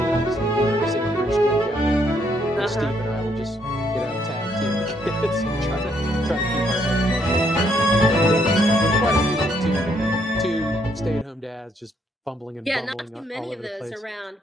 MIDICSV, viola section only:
0, 0, Header, 1, 2, 480
1, 0, Start_track
1, 0, Key_signature, 3, "major"
1, 0, Tempo, 454201
1, 862, Time_signature, 2, 2, 24, 8
1, 2313, Tempo, 473560
1, 4233, Tempo, 449775
1, 9033, Tempo, 473186
1, 11704, End_track
2, 0, Start_track
2, 0, Title_t, "Viola section"
2, 0, Program_c, 0, 48
2, 0, Note_on_c, 0, 64, 90
2, 258, Note_off_c, 0, 64, 0
2, 269, Note_on_c, 0, 66, 89
2, 316, Note_off_c, 0, 66, 0
2, 383, Note_on_c, 0, 68, 110
2, 729, Note_on_c, 0, 69, 96
2, 734, Note_off_c, 0, 68, 0
2, 855, Note_off_c, 0, 69, 0
2, 858, Note_on_c, 0, 64, 93
2, 1213, Note_on_c, 0, 66, 90
2, 1220, Note_off_c, 0, 64, 0
2, 1263, Note_off_c, 0, 66, 0
2, 1331, Note_on_c, 0, 68, 104
2, 1690, Note_off_c, 0, 68, 0
2, 1692, Note_on_c, 0, 69, 81
2, 1742, Note_off_c, 0, 69, 0
2, 1812, Note_on_c, 0, 62, 91
2, 2176, Note_off_c, 0, 62, 0
2, 2187, Note_on_c, 0, 64, 72
2, 2308, Note_on_c, 0, 66, 84
2, 2309, Note_off_c, 0, 64, 0
2, 2540, Note_on_c, 0, 68, 77
2, 2550, Note_off_c, 0, 66, 0
2, 2781, Note_on_c, 0, 69, 69
2, 2790, Note_off_c, 0, 68, 0
2, 3503, Note_off_c, 0, 69, 0
2, 4227, Note_on_c, 0, 76, 76
2, 5154, Note_off_c, 0, 76, 0
2, 5187, Note_on_c, 0, 73, 75
2, 5662, Note_off_c, 0, 73, 0
2, 5677, Note_on_c, 0, 74, 74
2, 6148, Note_off_c, 0, 74, 0
2, 6156, Note_on_c, 0, 71, 76
2, 6634, Note_off_c, 0, 71, 0
2, 6636, Note_on_c, 0, 73, 80
2, 7104, Note_off_c, 0, 73, 0
2, 7104, Note_on_c, 0, 74, 88
2, 7573, Note_off_c, 0, 74, 0
2, 7579, Note_on_c, 0, 76, 95
2, 8053, Note_off_c, 0, 76, 0
2, 8065, Note_on_c, 0, 73, 111
2, 8535, Note_off_c, 0, 73, 0
2, 8551, Note_on_c, 0, 71, 93
2, 9025, Note_off_c, 0, 71, 0
2, 9033, Note_on_c, 0, 73, 103
2, 9499, Note_off_c, 0, 73, 0
2, 9507, Note_on_c, 0, 74, 92
2, 9963, Note_off_c, 0, 74, 0
2, 9974, Note_on_c, 0, 71, 81
2, 10452, Note_off_c, 0, 71, 0
2, 10460, Note_on_c, 0, 73, 65
2, 11184, Note_off_c, 0, 73, 0
2, 11436, Note_on_c, 0, 64, 42
2, 11440, Note_on_c, 0, 69, 41
2, 11704, Note_off_c, 0, 64, 0
2, 11704, Note_off_c, 0, 69, 0
2, 11704, End_track
0, 0, End_of_file